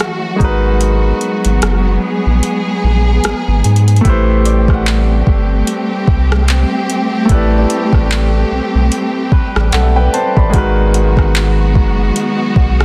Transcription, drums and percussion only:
0.01 cross-stick
0.40 kick, closed hi-hat
0.81 closed hi-hat
1.21 closed hi-hat
1.45 closed hi-hat
1.62 cross-stick, closed hi-hat
2.43 closed hi-hat
3.24 cross-stick, closed hi-hat
3.64 closed hi-hat
3.76 closed hi-hat
3.88 closed hi-hat
3.96 closed hi-hat
4.05 kick, closed hi-hat
4.45 closed hi-hat
4.68 kick, cross-stick
4.86 clap, closed hi-hat
5.27 kick
5.67 closed hi-hat
6.08 kick
6.32 cross-stick
6.48 clap, closed hi-hat
6.90 closed hi-hat
7.29 kick, closed hi-hat
7.70 closed hi-hat
7.93 kick, cross-stick
8.11 clap, closed hi-hat
8.92 closed hi-hat
9.32 kick
9.56 cross-stick
9.72 clap, closed hi-hat
10.14 closed hi-hat
10.37 kick
10.54 kick, closed hi-hat
10.94 closed hi-hat
11.17 kick, cross-stick
11.35 clap, closed hi-hat
11.75 kick
12.16 closed hi-hat
12.56 kick
12.81 cross-stick

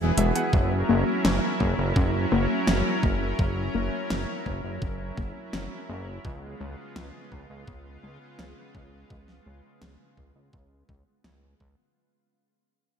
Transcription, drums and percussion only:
0.00 closed hi-hat
0.18 closed hi-hat
0.36 closed hi-hat
0.53 kick
1.25 snare
1.60 kick
1.96 kick
2.67 snare
3.03 kick
3.39 kick
4.10 snare
4.46 kick
4.82 kick
5.18 kick
5.53 snare
6.25 kick
6.96 snare
7.32 kick
7.68 kick
8.39 snare
8.75 kick
9.10 kick
9.28 snare
9.82 snare
10.17 kick
10.53 kick
10.89 kick
11.24 snare
11.60 kick

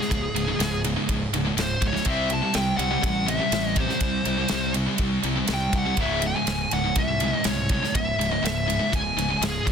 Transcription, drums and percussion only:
0.01 snare
0.11 kick, ride
0.36 ride
0.60 snare, ride
0.84 ride
1.09 kick, ride
1.34 ride
1.58 snare, ride
1.82 kick, ride
1.96 snare
2.05 kick, ride
2.30 ride
2.54 snare, ride
2.79 ride
3.03 kick, ride
3.28 ride
3.52 snare, ride
3.76 kick, ride
3.89 snare
4.00 kick, ride
4.25 ride
4.48 snare, ride
4.74 ride
4.98 kick, ride
5.23 ride
5.47 snare, ride
5.73 kick, ride
5.97 kick, ride
6.22 ride
6.47 snare, ride
6.71 ride
6.96 kick, ride
7.20 ride
7.44 snare, ride
7.69 kick, ride
7.84 snare
7.95 kick, ride
8.21 ride
8.45 snare, ride
8.70 ride
8.93 kick, ride
9.18 ride
9.42 snare, ride
9.67 kick, ride

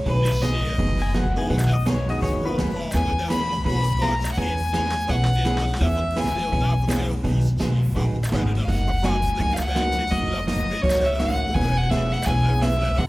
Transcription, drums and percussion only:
0.06 kick, open hi-hat
0.42 snare, closed hi-hat
0.65 open hi-hat
0.78 kick, open hi-hat
1.14 snare, closed hi-hat
1.37 open hi-hat
1.50 kick, open hi-hat
1.86 snare, closed hi-hat
2.09 open hi-hat
2.22 kick, open hi-hat
2.58 snare, closed hi-hat
2.80 open hi-hat
2.94 kick, open hi-hat
3.30 snare, closed hi-hat
3.53 open hi-hat
3.66 kick, open hi-hat
4.02 snare, closed hi-hat
4.25 open hi-hat
4.37 kick, open hi-hat
4.74 snare, closed hi-hat
4.96 open hi-hat
5.09 kick, open hi-hat
5.45 snare, closed hi-hat
5.67 open hi-hat
5.81 kick, open hi-hat
6.16 snare, closed hi-hat
6.39 open hi-hat
6.52 kick, open hi-hat
6.88 snare, closed hi-hat
7.11 open hi-hat
7.24 kick, open hi-hat
7.60 snare, closed hi-hat
7.96 kick, open hi-hat
8.32 snare, closed hi-hat
8.55 open hi-hat
8.68 kick, open hi-hat
9.04 snare, closed hi-hat
9.40 kick, open hi-hat
9.76 snare, closed hi-hat
10.12 kick, open hi-hat
10.48 snare, closed hi-hat
10.83 kick, open hi-hat
11.20 snare, closed hi-hat
11.55 kick, open hi-hat
11.91 snare, closed hi-hat
12.14 open hi-hat
12.26 kick, open hi-hat
12.62 snare, closed hi-hat
12.85 open hi-hat
12.98 kick, open hi-hat

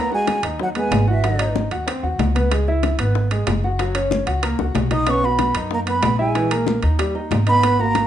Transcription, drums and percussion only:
0.12 high bongo, high conga
0.27 high bongo, high conga, high timbale, low timbale
0.43 high conga, high timbale
0.59 high bongo, high conga
0.75 high bongo, high conga, high timbale
0.91 high bongo, low bongo, high conga, high timbale, low timbale
1.08 high bongo, high conga
1.24 high bongo, high conga, high timbale
1.39 high bongo, high conga, high timbale
1.55 high bongo, high conga, low timbale
1.71 high conga, high timbale
1.88 high bongo, high conga, high timbale
2.04 high bongo, high conga
2.19 high bongo, low bongo, high conga, high timbale, low timbale
2.35 high bongo, high conga, high timbale
2.52 high bongo, high timbale
2.68 high bongo, high conga
2.83 high bongo, high conga, high timbale, low timbale
2.99 high conga, high timbale
3.15 high bongo, high conga
3.31 high bongo, high conga, high timbale
3.47 high bongo, low bongo, high conga, high timbale, low timbale
3.64 high bongo, high conga
3.79 high bongo, high conga, high timbale
3.95 high bongo, high conga, high timbale
4.11 high bongo, high conga, low timbale
4.27 high conga, high timbale
4.43 high bongo, high conga, high timbale
4.59 high bongo, high conga
4.75 low bongo, high conga, high timbale, low timbale
4.91 low bongo, high timbale
5.07 high bongo, high conga, high timbale
5.23 high bongo, high conga
5.39 high bongo, high conga, high timbale, low timbale
5.55 high conga, high timbale
5.71 high bongo, high conga
5.87 high bongo, high conga, high timbale
6.03 high bongo, low bongo, high conga, high timbale, low timbale
6.19 high bongo, high conga
6.35 high bongo, high conga, high timbale
6.51 high bongo, high conga, high timbale
6.67 high bongo, high conga, low timbale
6.83 high conga, high timbale
6.99 high bongo, high conga, high timbale
7.15 high bongo, high conga
7.31 high bongo, low bongo, high conga, high timbale, low timbale
7.47 high bongo, high timbale
7.63 high bongo, high conga, high timbale
7.79 high bongo, high conga
7.95 high bongo, high conga, high timbale, low timbale

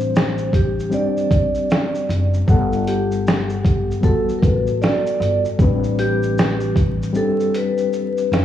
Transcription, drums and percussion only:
0.00 shaker
0.15 snare, shaker
0.38 shaker
0.53 kick, closed hi-hat, shaker
0.79 shaker
0.92 shaker
1.17 shaker
1.31 kick, closed hi-hat, shaker
1.55 shaker
1.70 snare, shaker
1.95 shaker
2.10 closed hi-hat, shaker
2.34 shaker
2.48 kick, shaker
2.72 shaker
2.87 closed hi-hat, shaker
3.12 shaker
3.27 snare, shaker
3.49 shaker
3.65 kick, closed hi-hat, shaker
3.91 shaker
4.03 kick, shaker
4.29 shaker
4.42 kick, closed hi-hat, shaker
4.67 shaker
4.82 snare, shaker
5.06 shaker
5.22 closed hi-hat, shaker
5.45 shaker
5.59 kick, shaker
5.84 shaker
5.99 closed hi-hat, shaker
6.23 shaker
6.38 snare, shaker
6.61 shaker
6.76 kick, closed hi-hat, shaker
7.03 shaker
7.15 shaker
7.40 shaker
7.55 closed hi-hat, shaker
7.78 shaker
7.93 shaker
8.18 shaker
8.33 snare, closed hi-hat, shaker

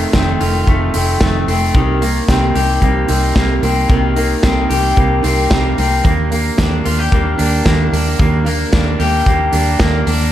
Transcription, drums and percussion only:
0.13 kick, snare, closed hi-hat
0.41 open hi-hat
0.67 kick, closed hi-hat
0.94 open hi-hat
1.21 kick, snare
1.48 open hi-hat
1.75 kick, closed hi-hat
2.02 open hi-hat
2.29 kick, snare, closed hi-hat
2.56 open hi-hat
2.82 kick, closed hi-hat
3.09 open hi-hat
3.36 kick, snare
3.63 open hi-hat
3.90 kick, closed hi-hat
4.16 open hi-hat
4.43 kick, snare, closed hi-hat
4.71 open hi-hat
4.97 kick, closed hi-hat
5.24 open hi-hat
5.51 kick, snare, closed hi-hat
5.78 open hi-hat
6.05 kick, closed hi-hat
6.32 open hi-hat
6.58 kick, snare, closed hi-hat
6.86 open hi-hat
7.12 kick, closed hi-hat
7.39 open hi-hat
7.66 kick, snare
7.94 open hi-hat
8.20 kick
8.46 open hi-hat
8.73 kick, snare, closed hi-hat
9.00 open hi-hat
9.26 kick, closed hi-hat
9.53 open hi-hat
9.80 kick, snare, closed hi-hat
10.07 open hi-hat

